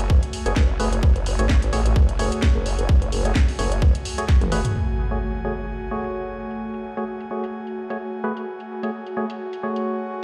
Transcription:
Already playing: F#1 A3 F#4 G#5
0.10 kick
0.23 closed hi-hat
0.33 open hi-hat
0.46 F#1 A3 F#4 G#4 C#5, closed hi-hat
0.56 F#1, kick, snare
0.80 F#1 A3 F#4 G#4 B4, open hi-hat
0.93 closed hi-hat
1.03 F#1, kick
1.16 closed hi-hat
1.26 open hi-hat
1.39 G#1 A3 F#4 G#4 C#5, closed hi-hat
1.49 kick, snare
1.62 closed hi-hat
1.73 A1 A3 F#4 G#4 C#5, open hi-hat
1.86 closed hi-hat
1.96 F#1, kick
2.09 closed hi-hat
2.19 A3 F#4 G#4 C#5, open hi-hat
2.32 closed hi-hat
2.42 kick, snare
2.55 F#1
2.66 open hi-hat
2.79 F#1, closed hi-hat
2.89 F#1, kick
3.02 closed hi-hat
3.12 F#1, open hi-hat
3.25 A3 F#4 G#4 C#5, closed hi-hat
3.35 kick, snare
3.48 open hi-hat
3.59 F#1 A3 F#4 G#4 C#5, open hi-hat
3.72 closed hi-hat
3.82 kick
3.95 closed hi-hat
4.05 open hi-hat
4.18 A3 F#4 G#4 C#5, closed hi-hat
4.29 kick, snare
4.41 F#1, closed hi-hat, high tom
4.52 A3 F#4 G#4 B4, open hi-hat
4.65 closed hi-hat, mid tom
4.75 F#4, crash, impact
4.88 closed hi-hat
5.11 A3 F#4 G#4 C#5, closed hi-hat
5.34 closed hi-hat
5.45 A3 F#4 G#4 C#5
5.58 closed hi-hat
5.81 closed hi-hat
5.91 A3 F#4 G#4 C#5
6.04 closed hi-hat
6.51 closed hi-hat
6.74 closed hi-hat
6.97 A3 F#4 G#4 C#5, closed hi-hat
7.20 closed hi-hat
7.31 A3 F#4 G#4 C#5
7.44 closed hi-hat
7.67 closed hi-hat
7.90 A3 F#4 G#4 C#5, closed hi-hat
8.24 A3 F#4 G#4 B4
8.37 closed hi-hat
8.60 closed hi-hat
8.83 A3 F#4 G#4 C#5, closed hi-hat
9.07 closed hi-hat
9.17 A3 F#4 G#4 C#5
9.30 closed hi-hat
9.53 closed hi-hat
9.63 A3 F#4 G#4 C#5
9.76 closed hi-hat

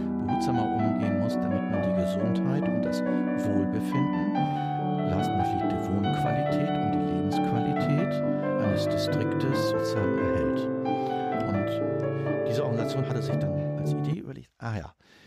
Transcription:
Already playing: E2 B2 G3 G4 B4 E5
0.28 E4 G5
0.54 F#5
0.79 B1 E5
1.02 D5
1.30 F#3 B3 F#4
1.51 C#5
1.73 F#2 D5
1.97 E5
2.19 F#3 A#3 E4 C#5
2.62 B1 D5
2.85 B4
3.06 F#3 B3 D4 C#5
3.27 D5
3.50 F#3 B3 D4
3.92 F#3 B3 D4 B5
4.13 A5
4.35 D2 G5
4.55 F#5
4.79 F#3 A3 D4
4.98 E5
5.19 A1 F#5
5.39 G5
5.61 G3 A3 C#4 E5
6.04 D2 F#5
6.26 D5
6.46 F#3 A3 D4 E5
6.67 F#5
6.91 F#3 A3 D4
7.32 F#3 A3 D4 G5
7.55 F#5
7.76 G1 E5
7.98 D5
8.23 G3 B3 D4
8.43 C5
8.64 G#1 D5
8.86 E5
9.07 D3 B3 E4 B4
9.52 A1 C5
9.73 A4
9.96 C3 A3 G4 B4
10.17 C5
10.42 C3 A3 G4
10.85 C3 A3 G4 G5
11.09 F#5
11.32 A1 E5
11.54 D5
11.80 C#3 A3 G4
12.03 C#5
12.26 C#3 A3 G4 D5
12.78 C#3 A3 G4 E5
13.29 D2 D5
13.84 D3 A3 F#4

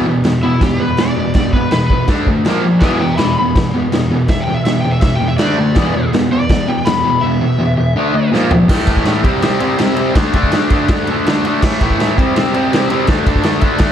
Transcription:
0.06 E2 B2
0.24 E2 B2, snare, crash
0.43 E2 B2 E4
0.61 E2 B2 G4, kick, snare, crash
0.80 E2 B2 B4
0.97 E2 B2 D5, snare, crash
1.17 E2 B2
1.34 E2 B2 D5, kick, snare, crash
1.53 E2 B2 B4, kick
1.71 E2 B2 B4, snare, crash
1.90 E2 B2, kick
2.08 D3 A3 D4, kick, snare, crash
2.27 D3 A3, kick
2.45 A#2 F3 A#3, snare, crash
2.63 A#2 F3
2.80 E2 B2 E3 G#4 E5, kick, snare, crash
2.98 E2 B2 E5 G5
3.17 E2 B2 G#5 B5, snare, crash
3.37 E2 B2 B5
3.56 E2 B2, kick, snare, crash
3.74 E2 B2
3.92 E2 B2, snare, crash
4.11 E2 B2
4.28 E2 B2 E5, kick, snare, crash
4.40 G5
4.48 E2 B2
4.54 E5
4.65 E2 B2 E5, snare, crash
4.81 E2 B2 G5
4.91 E5
5.01 E2 B2 E5, kick, snare, crash
5.15 G5
5.20 E2 B2
5.28 E5
5.38 D3 A3 D4 D5, snare, crash
5.58 D3 A3
5.75 E2 B2 E3, kick, snare, crash
5.94 E2 B2
6.12 E2 B2, snare, crash
6.31 E2 B2 D5
6.49 E2 B2, kick, snare, crash
6.67 E2 B2 G5
6.85 E2 B2 B5, snare, crash
7.04 E2 B2
7.21 E2 B2 E5
7.41 E2 B2
7.59 E2 B2
7.77 E2 B2
7.96 D3 A3 D4
8.14 D3 A3
8.32 A#2 F3 A#3, snare
8.50 A#2 F3, floor tom
8.69 A2 E3 A3, kick, snare, crash
8.87 A2 E3 A3, kick, ride
8.97 kick
9.05 A2 E3 A3, snare, ride
9.23 C3 G3 C4, kick, ride
9.42 C3 G3 C4, snare, ride
9.59 C3 G3 C4, ride
9.77 C3 G3 C4, snare, ride
9.96 C3 G3 C4, ride
10.14 D3 A3 D4, kick, snare, ride
10.33 D3 A3 D4, kick, ride
10.43 kick
10.52 D3 A3 D4, snare, ride
10.70 D3 A3 D4, kick, ride
10.88 D3 A3 D4, kick, snare, ride
11.07 D3 A3 D4, ride
11.25 D3 A3 D4, snare, ride
11.44 D3 A3 D4, ride
11.62 A2 E3 A3, kick, snare, crash
11.81 A2 E3 A3, kick, ride
11.90 kick
11.99 A2 E3 A3, snare, ride
12.17 C3 G3 C4, kick, ride
12.36 C3 G3 C4, snare, ride
12.52 C3 G3 C4, ride
12.72 C3 G3 C4, snare, ride
12.89 C3 G3 C4, ride
13.07 D3 A3 D4, kick, snare, ride
13.25 D3 A3 D4, kick, ride
13.35 kick
13.42 D3 A3 D4, snare, ride
13.60 D3 A3 D4, kick, ride
13.77 D3 A3 D4, kick, snare, ride

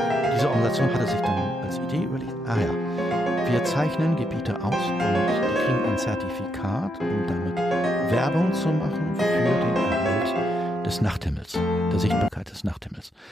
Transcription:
Already playing: C3 E3 A#3 G#4 A#4 F5 G5
0.00 C4
0.10 G4 E5
0.24 C#3 G#4 F5
0.39 F4 C#5
0.52 F3 G#3 F4 G4 D#5
0.79 F3 G#3 F4 C#5
0.94 G4 D#5
1.08 F3 G#3 F4 G#4 F5
1.24 C5 G#5
1.37 C3 C5 G5
1.68 F3 C4 F4
1.97 C3
2.27 E3 C4 G4
2.55 F3 C4 G#4
2.70 C4
2.84 F4
2.98 G#3 F4 C#5
3.11 F3 G#4 F5
3.26 C4 F4 C#5
3.38 F4 G4 D#5
3.53 G#3 F4 C#5
3.65 E3 E4 C5
3.80 C4
3.93 G4
4.07 G3
4.20 E3
4.34 C4
4.47 G4
4.60 G3
4.72 F3 C5 G5
4.87 C4
5.00 F4 G#4 F5
5.15 G#3 F4 C#5
5.28 A#3 G4 D#5
5.43 C#4 D#4 C5
5.56 F4 C#5
5.70 A#3
5.84 C4 E4 C5
6.00 C4
6.15 E4
6.30 C4
6.44 C4
6.58 E4
6.71 C4
6.86 E4
7.00 F3 C4 G#4
7.16 C4
7.28 C4
7.42 C4
7.57 F3 G#4 F5
7.71 C4 F4 C#5
7.84 C4 G4 D#5
7.99 C4
8.13 E3 E4 C5
8.27 C4
8.40 G3
8.53 C4
8.66 E3
8.80 G3
8.93 C4
9.07 G3
9.19 F3 G#4 D#5
9.34 C4
9.46 G#3 F4 C#5
9.62 C4
9.76 C4 E4 C5
9.92 C4 G4 E5
10.06 E4 F4 C#5
10.21 C4 G4 E5
10.36 F3 C4 F4 G#4 F5
11.54 F2 A3 C4 A4
12.10 A#2 G3 A#3 D4 F5

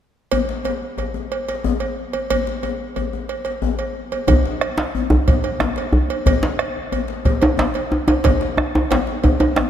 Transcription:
0.32 cowbell, djembe bass
0.49 djembe slap
0.65 cowbell, djembe tone
0.98 cowbell, djembe slap, djembe bass
1.14 djembe slap, djembe tone
1.31 cowbell, djembe slap
1.49 cowbell, djembe slap
1.64 djembe tone, djembe bass
1.80 cowbell, djembe slap
1.99 djembe slap
2.13 cowbell, djembe tone
2.30 cowbell, djembe bass
2.47 djembe slap
2.63 cowbell, djembe tone
2.96 cowbell, djembe slap, djembe bass
3.13 djembe slap, djembe tone
3.29 cowbell, djembe slap
3.45 cowbell, djembe slap
3.62 djembe tone, djembe bass
3.79 cowbell, djembe slap
3.95 djembe slap
4.12 cowbell, djembe tone
4.28 bombo low, cowbell, djembe tone, djembe bass
4.45 djembe slap
4.61 bombo rim, cowbell
4.78 djembe slap
4.95 djembe bass
5.10 djembe slap, djembe bass
5.28 bombo rim, bombo low, cowbell, djembe tone
5.44 cowbell, djembe slap
5.60 bombo rim, djembe slap, djembe bass
5.76 cowbell, djembe slap
5.93 djembe bass
6.10 cowbell
6.26 bombo low, cowbell, djembe tone, djembe bass
6.43 bombo rim, djembe slap
6.59 bombo rim, cowbell
6.92 cowbell, djembe bass
7.08 djembe slap
7.25 bombo rim, bombo low, cowbell, djembe tone
7.42 cowbell, djembe slap, djembe tone
7.57 bombo rim, djembe slap, djembe bass
7.74 cowbell, djembe slap
7.92 djembe tone
8.08 cowbell, djembe tone
8.24 bombo low, cowbell, djembe slap, djembe tone, djembe bass
8.41 bombo rim, djembe slap
8.57 bombo rim, djembe tone
8.75 djembe tone
8.91 cowbell, djembe slap, djembe bass
9.07 djembe slap
9.23 bombo rim, bombo low, cowbell, djembe tone
9.40 cowbell, djembe slap, djembe tone
9.56 bombo rim, djembe slap, djembe bass

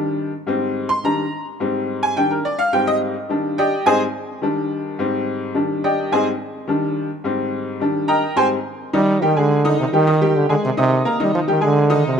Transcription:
Already playing: D#3 G3 D4
0.47 G#2 G3 C4
0.89 C6
1.04 D#3 G3 D4 A#5
1.60 G#2 G3 C4
2.03 G#5
2.17 D#3 G3 D4 G5
2.31 A#4
2.45 D5
2.59 F5
2.73 G#2 G3 C4 G5
2.87 D#5
3.29 D#3 G3 D4
3.58 G4 D5 D#5 G5
3.86 G#2 G3 C4 G#4 C5 D#5 G#5
4.42 D#3 G3 D4
4.99 G#2 G3 C4
5.54 D#3 G3 D4
5.84 G4 D5 D#5 G5
6.12 G#2 G3 C4 G#4 C5 D#5 G#5
6.67 D#3 G3 D4
7.24 G#2 G3 C4
7.80 D#3 G3 D4
8.08 A#4 D#5 G5 A#5
8.36 G#2 G3 C4 C5 G5 G#5 C6
8.93 D#3 G3 D#4 D#5
9.22 D#3 G3 G4 G5
9.36 D3 G#3 G#4 G#5
9.64 D#3 D#4 D#5
9.80 C3
9.93 D#3 G3 G4 G5
10.07 D#3 D#4 D#5
10.21 G3 G4 G5
10.36 D3
10.49 D3 G#3 G#4 G#5
10.65 C3
10.77 C3 D#4 D#5 D#6
11.05 A#3 A#4 A#5
11.20 D#3 G3 D#4 D#5
11.35 F3
11.48 D#3 G3 G4 G5
11.61 D3 G#3 G#4 G#5
11.90 D#3 D#4 D#5
12.07 C3

